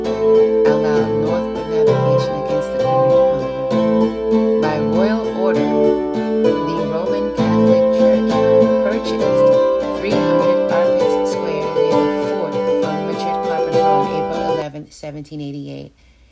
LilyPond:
\new Staff \with { instrumentName = "Twelve-string acoustic guitar" } { \time 6/8 \key a \dorian \tempo 4. = 66 <a, e a c' e' a'>8 <a c' e' a'>8 <a c' e' a'>8 <a, e a c' e' a'>8 <a c' e' a'>8 <a c' e' a'>8 | <c e g c' e' c''>8 <g c' e' c''>8 <g c' e' c''>8 <c e g c' e' c''>8 <g c' e' c''>8 <g c' e' c''>8 | <a, e a c' e' a'>8 <a c' e' a'>8 <a c' e' a'>8 <a, e a c' e' a'>8 <a c' e' a'>8 <a c' e' a'>8 | <d a d' fis' a'>8 <d' fis' a'>8 <a d' fis' a'>8 <e gis d' e' b'>8 <gis d' e' b'>8 <d' e' b'>8 |
\key a \minor <a, e a c' e' c''>8 <a c' e' c''>8 <a c' e' c''>16 <a c' e' c''>16 <a, e a c' e' c''>8 <a c' e' c''>8 <a c' e' c''>16 <a c' e' c''>16 | <c e g d' e' c''>8 <g d' e' c''>8 <g d' e' c''>16 <g d' e' c''>16 <c e g d' e' c''>8 <g d' e' c''>8 <g d' e' c''>16 <g d' e' c''>16 | <g d' a' b'>8 <g d' a' b'>8 <g d' a' b'>16 <d' a' b'>16 <g d' a' b'>8 <g d' a' b'>8 <g d' a' b'>16 <d' a' b'>16 | <g e' g' b'>8 <g e' g' b'>8 <g e' g' b'>16 <e' g' b'>16 <g e' g' b'>8 <g e' g' b'>8 <g e' g' b'>16 <e' g' b'>16 | }